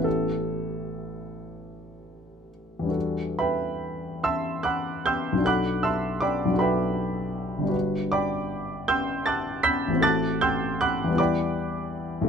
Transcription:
\new Staff \with { instrumentName = "Grand piano" } { \time 6/8 \key e \minor \tempo 4. = 52 << { a'2~ a'8 r8 | r8 <b' e'' g'' b''>4 <e'' a'' c''' e'''>8 <fis'' b'' d''' fis'''>8 <g'' c''' e''' g'''>8 | <fis'' b'' d''' fis'''>8 <e'' a'' c''' e'''>8 <d'' g'' b'' d'''>8 <b' e'' g'' b''>4. | r8 <d'' g'' b'' d'''>4 <g'' c''' e''' g'''>8 <a'' d''' fis''' a'''>8 <b'' e''' g''' b'''>8 |
<a'' d''' fis''' a'''>8 <g'' c''' e''' g'''>8 <fis'' b'' d''' fis'''>8 <d'' g'' b'' d'''>4. | } \\ { <a,, b cis' e' g'>2. | <e, g d' fis' a'>2. | <b,, fis d' fis' a'>4. <b,, fis d' fis' a'>4. | <g,, g d' fis' b'>2. |
<a,, e c' fis' a'>4. <e, g b e' b'>4. | } >> }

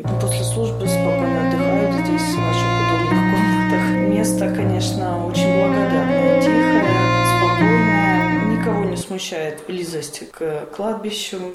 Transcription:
<<
  \new Staff \with { instrumentName = "Cello" } { \time 3/4 \key bes \minor \tempo 4 = 80 r4 des'8 c'8 des'8 ees'8 | f'4 ees'4. r8 | r4 des'8 c'8 des'8 ees'8 | f'4 ees'4. r8 | }
  \new Staff \with { instrumentName = "Harp" } { \clef bass \time 3/4 \key bes \minor bes,,4 f4 <des' f'>4 | bes,,4 ges4 <c' ees'>4 | a,,4 f4 <c' ees'>4 | bes,,4 f4 <bes des'>4 | }
>>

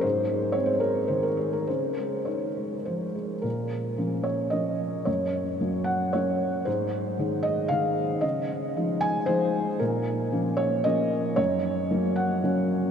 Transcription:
<<
  \new Staff \with { instrumentName = "Felt piano" } { \time 3/4 \key bes \minor \tempo 4 = 113 c''4 des''16 c''16 bes'8 c''16 bes'16 aes'16 bes'16 | c''4 des''4 c''4 | bes'4. des''8 ees''4 | des''4. ges''8 des''4 |
c''4. ees''8 f''4 | ees''4. aes''8 c''4 | bes'4. des''8 ees''4 | des''4. ges''8 r4 | }
  \new Staff \with { instrumentName = "Felt piano" } { \clef bass \time 3/4 \key bes \minor aes,8 aes8 c'8 aes8 ees8 aes8 | des8 aes8 ees'8 aes8 f8 aes8 | bes,4 <f bes des'>4 <f bes des'>4 | ges,4 <ges bes des'>4 <ges bes des'>4 |
aes,4 <ees aes ees'>4 <ees aes ees'>4 | des4 <f aes ees'>4 <f aes ees'>4 | bes,4 <f bes des'>4 <f bes des'>4 | ges,4 <ges bes des'>4 <ges bes des'>4 | }
>>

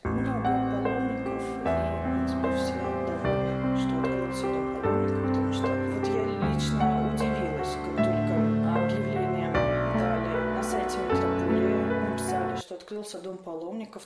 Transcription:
<<
  \new Staff \with { instrumentName = "Grand piano" } { \time 4/4 \key a \dorian \tempo 4 = 76 << { r8 fis''4. e''2 | d''2 a'4. r8 | r8 fis''4. e''2 | d''2 a'4. r8 | } \\ { a,,8 c'8 c''8 g'8 e,8 c'8 c''8 g'8 | c,8 c'8 c''8 g'8 g,8 c'8 c''8 g'8 | d,8 a8 c''8 fis'8 a,8 a8 c''8 fis'8 | b,,8 a8 b'8 fis'8 fis,8 a8 b'8 fis'8 | } >> }
  \new Staff \with { instrumentName = "Ambient pad" } { \time 4/4 \key a \dorian << { <c' c''>1~ | <c' c''>1 | <d' c''>1 | <fis' b'>1 | } \\ { g1~ | g1 | a1~ | a1 | } >> }
>>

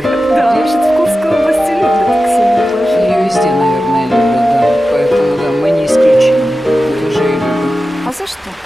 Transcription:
<<
  \new Staff \with { instrumentName = "Vibraphone" } { \time 4/4 \key c \dorian \tempo 4 = 118 c''8 f''4 ees''4. g''4 | eis''4 dis''4 eis''8 aes''8 a''8. r16 | f''4 d''8 ces''4 r8 d''8 c''8~ | c''8 r8 bes'8 aes'2 r8 | }
  \new Staff \with { instrumentName = "Nylon-string guitar" } { \time 4/4 \key c \dorian << { <ees' bes' d''>8 r8 <ees' bes' d''>4 r8 <ees' bes' d''>4 <f' a' ees''>8~ | <f' a' ees''>4 <eis' a' dis''>4 r8 <eis' a' dis''>4. | <d' a' c''>8 r8 <d' a' c''>4 <f' aes' b'>8 <f' aes' b'>4 <bes ees' g'>8~ | <bes ees' g'>4 <bes ees' g'>4 <cis' ees' a'>8 <cis' ees'>4. | } \\ { c'2 g2 | b2 fis2 | bes2 g2 | c2 f2 | } >> }
>>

